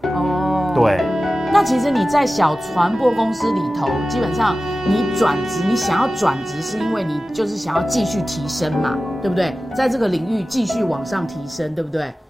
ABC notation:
X:1
M:4/4
L:1/16
Q:1/4=62
K:D
V:1 name="Felt piano"
f4 e f g2 a6 b2 | a8 g8 | e4 g4 f4 e4 |]
V:2 name="Felt piano"
D,,4 [F,A,D]12 | D,,4 [G,_B,D]12 | D,,4 [B,CA]12 |]
V:3 name="Cello"
D4 E4 D2 F2 E2 D2 | F12 E2 D2 | B,4 B,4 A,2 B,6 |]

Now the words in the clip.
哦，对，那其实你在小传播公司里头，基本上你转职，你想要转职，是因为你就是想要继续提升嘛，对不对？在这个领域继续往上提升，对不对？